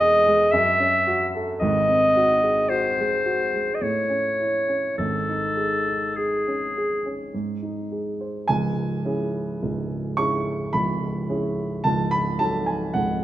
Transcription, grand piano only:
Already playing: E1 E2 G#3 C#4
0.00 G#4
0.27 G#3
0.53 F#2
0.80 C#4
1.07 F#4
1.35 A4
1.61 G#1 G#2
1.89 C4
2.16 F#4
2.43 G#4
2.70 F#4
2.99 G#3
3.26 F#4
3.54 G#3
3.81 A2
4.10 C#4
4.39 E4
4.69 C#4
4.98 G#1 G#2
5.29 D#4
5.57 G#4
5.87 D#4
6.18 G#4
6.47 C#4
6.77 G#4
7.06 C#4
7.34 G#2
7.62 D#4
7.92 G#4
8.21 C5
8.48 C#1 C#2 G#5
9.05 C#4 E4 G#4
9.62 C#1 C#2
10.17 C#4 E4 G#4 C#6
10.73 C#1 C#2 B5
11.29 C#4 E4 G#4
11.84 C#1 C#2 A5
12.11 B5
12.39 F#3 D#4 A4 A5
12.66 G#5
12.94 C#1 C#2 F#5

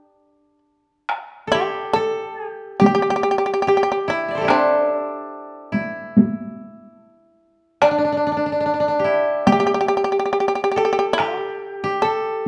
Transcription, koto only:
Already playing: D4
1.47 A4
1.54 G4
1.96 A4
2.48 G4
2.81 G4
3.67 G4
4.08 E4
4.28 D5 E5
4.35 A4 C5
4.41 E4 G4
4.48 D4
5.72 E4
7.82 D4
7.91 D4
7.98 D4
8.04 D4
8.12 D4
8.17 D4
8.27 D4
8.32 D4
8.37 D4
8.46 D4
8.52 D4
8.60 D4
8.66 D4
8.74 D4
8.80 D4
8.88 D4
8.99 G4
9.04 E4
9.47 G4
10.76 A4
11.20 G4
11.84 G4
12.04 A4

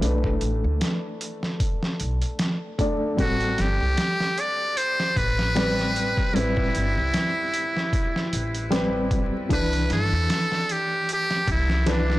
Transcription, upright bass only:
0.02 B1
0.42 A1
0.64 D2
2.01 B1
3.19 A1
3.59 G1
3.81 C2
5.17 A1
6.35 A1
6.76 G1
6.98 C2
8.33 A1
9.51 C2
9.90 G1
10.13 E2
11.48 C2

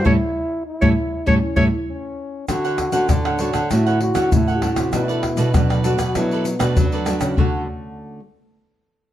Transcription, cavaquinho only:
0.05 A4 C#5 E5
0.82 A4 C#5 E5
1.27 A4 C#5 E5
1.57 A4 C#5 E5
2.49 D4 A4 C#5 F#5
2.65 A4 C#5 F#5
2.78 muted cavaquinho stroke
2.93 A4 C#5 F#5
3.10 D4 A4 C#5 F#5
3.25 A4 C#5 F#5
3.39 D4 A4 C#5 F#5
3.53 A4 C#5 F#5
3.70 D4 A4 C#5 F#5
3.86 A4 C#5 F#5
4.00 muted cavaquinho stroke
4.15 A4 C#5 F#5
4.48 A4 C#5 F#5
4.62 D4 A4 C#5 F#5
4.93 D4 A4 B4 D5
5.08 A4 B4 D5
5.23 muted cavaquinho stroke
5.37 A4 B4 D5
5.54 D4 A4 B4 D5
5.70 A4 B4 D5
5.84 D4 A4 B4 D5
5.98 A4 B4 D5
6.16 D4 A4 B4 D5
6.32 A4 B4 D5
6.59 A4 B4 D5
6.93 A4 B4 D5
7.06 D4 A4 B4 D5
7.37 D4 A4 C#5 F#5

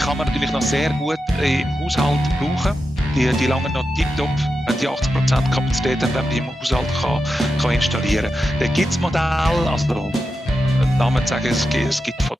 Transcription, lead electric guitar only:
Already playing: F#5
1.32 F#5
3.35 A5
4.01 F#5
4.70 D5
5.03 E5
5.36 F#5
6.06 D5
6.40 E5
6.73 D5
7.41 D5
7.75 D5
8.08 D5
9.48 E5
10.49 D5
10.66 D5
10.84 F#5
11.17 D5
11.85 E5
12.19 F#5

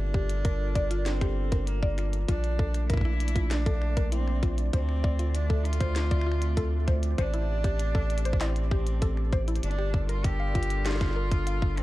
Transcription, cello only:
Already playing: D4
1.06 C4
1.67 A#3
2.29 D4
2.90 E4
3.51 D4
4.12 C4
4.73 C4
5.35 D4
5.65 F4
7.18 D4
8.41 C4
8.71 C4
9.63 D4
10.09 F4
10.24 G4
10.86 F4
11.77 C4

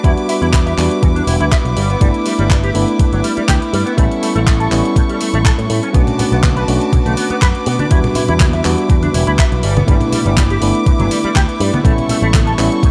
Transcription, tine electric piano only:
0.03 G3 B3 D4 F#4
0.78 G3 B3 D4 F#4
2.00 A3 B3 D4 E4
2.74 A3 B3 D4 E4
3.97 G3 B3 C#4 E4
4.71 G3 B3 C#4 E4
5.93 A3 C#4 D4 F#4
6.68 A3 C#4 D4 F#4
7.90 G3 B3 D4 F#4
8.64 G3 B3 D4 F#4
9.87 A3 B3 D4 E4
10.61 A3 B3 D4 E4
11.84 G3 B3 C#4 E4
12.58 G3 B3 C#4 E4

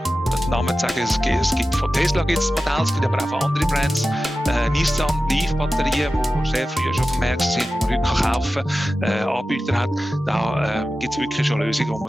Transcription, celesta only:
0.05 C6
0.26 A5
0.69 G5
1.00 A5
1.20 F5
1.32 A5
1.52 F5
1.73 D6
1.94 A#5
2.36 C6
2.57 A#5
2.78 C6
2.99 A#5
3.41 D6
3.62 A5
4.04 G5
4.36 A5
4.57 C6
5.09 A#5
5.30 G5
5.72 A5
5.92 G5
6.14 A5
6.34 G5
6.76 C6
6.98 A5
7.40 G5
7.71 A5
7.92 F5
8.03 A5
8.24 F5
8.45 D6
8.65 A#5
9.07 C6
9.28 A#5
9.50 C6
9.70 A#5
10.12 D6
10.33 A5
10.75 G5
11.07 A5
11.28 C6
11.80 A#5
12.01 G5

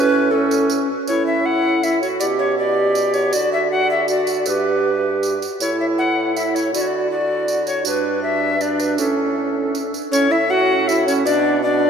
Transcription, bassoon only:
Already playing: A2
1.08 A2
2.22 B2
3.34 D3
4.48 G2
5.60 A2
6.74 D3
7.86 G2
8.99 A2
10.13 A2
11.26 B2

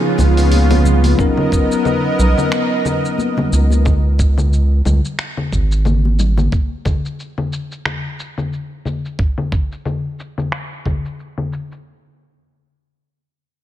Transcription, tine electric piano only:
Already playing: F3 B3 C#4 D#4 G#4
1.17 F#3 B3 C#4 D#4 A#4

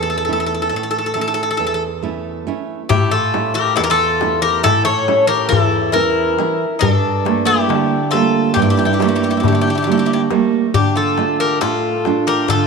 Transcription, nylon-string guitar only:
Already playing: E2 A3 C#4 E4
0.28 A3 C#4 E4
0.72 A2
1.15 A3 C#4 E4
1.59 E2
2.03 A3 C#4 E4
2.47 A3 C#4 E4
2.91 A2
3.34 A3 C#4 E4
3.78 E2
4.22 A3 C#4 E4
4.65 A2
5.08 A3 C#4 E4
5.51 E2
5.95 E3 C#4 E4
6.39 C#4 E4
6.82 G2
7.25 G3 A3 A#3
7.69 D3
8.13 G3 A3 A#3
8.57 G2
8.99 G3 A3 A#3
9.43 D3
9.87 G3 A3 A#3
10.31 G3 A3 A#3
10.75 D3
11.18 A3 D4 F4
11.62 A2
12.06 A3 D4 F4
12.49 D3

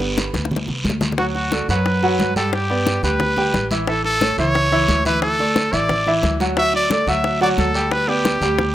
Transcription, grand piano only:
Already playing: D3 G3 B3 B4
1.18 F#3 F#4 F#5
1.53 A3 A4 D5
1.70 F#3 F#4 F#5
2.03 F#3 F#4 F#5
2.36 G3 G4 G5
2.70 B3 B4 D5
3.04 G3 G4 G5
3.38 G3 G4 G5
3.71 E3 E4 E5
3.88 E3 E4 E5
4.21 A3 A4 C#5
4.38 E3 E4 E5
4.72 E3 E4 E5
5.05 E3 E4 E5
5.40 A3 A4 D5
5.73 E3 E4 E5
6.07 E3 E4 E5
6.40 F#3 F#4 F#5
6.57 F#3 F#4 F#5
6.91 A3 A4 D5
7.08 F#3 F#4 F#5
7.41 F#3 F#4 F#5
7.75 G3 G4 G5
8.08 B3 B4 D5
8.42 G3 G4 G5

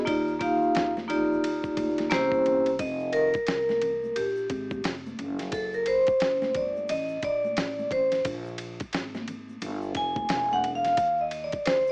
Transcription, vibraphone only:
0.05 A#3 D#4 F4 G4 D5
0.39 A#3 D#4 F4 G4 F5
1.08 A#3 D#4 F4 G4 D5
2.10 A#3 C#4 E4 G4 C5
2.80 D#5
3.13 A#4
4.16 G4
5.53 A4
5.74 A#4
5.87 C5
6.56 D5
6.90 D#5
7.24 D5
7.92 C5
9.97 G#5
10.53 F#5
10.75 F5
11.21 D#5
11.44 D5
11.66 C5

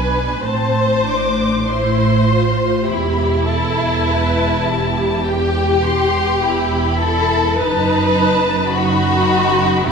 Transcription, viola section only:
Already playing: D4
0.44 C4
1.05 D4
1.69 E4
2.29 F4
2.86 G4
3.46 A4
4.08 B4
4.67 G4
6.43 E4
7.58 D#4
8.71 D#4
9.86 E4

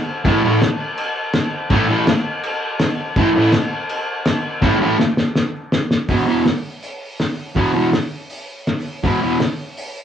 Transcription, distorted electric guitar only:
0.25 A2 E3 A3
0.43 A2 E3 A3
1.70 A2 E3 A3
1.88 A2 E3 A3
3.18 A2 E3 A3
3.35 A2 E3 A3
4.62 A2 E3 A3
4.81 A2 E3 A3
6.09 E2 B2 E3
6.28 E2 B2 E3
7.56 E2 B2 E3
7.74 E2 B2 E3
9.04 E2 B2 E3
9.22 E2 B2 E3

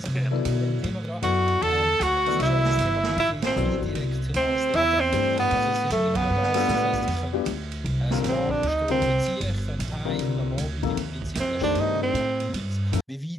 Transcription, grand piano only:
0.31 F#3 B3 E4 A4 D5
1.22 F#3 B3 E4 A4 D5
2.26 F#3 B3 E4 A4 D5
3.56 F#3 B3 E4 A4 D5
5.12 E3 A3 D4 G4 B4
6.54 G3 B3 D4 F4 A4
7.33 G3 B3 D4 F4 G4
8.10 D3 G3 C4 F4 A#4
8.89 D3 G3 C4 F4 A#4
10.05 D3 G3 C4 F4 A#4
10.83 C3 F3 A#3 D#4 A4
11.61 D#3 A3 D4 G4 C5
12.93 C3 F3 A#3 D#4 A4

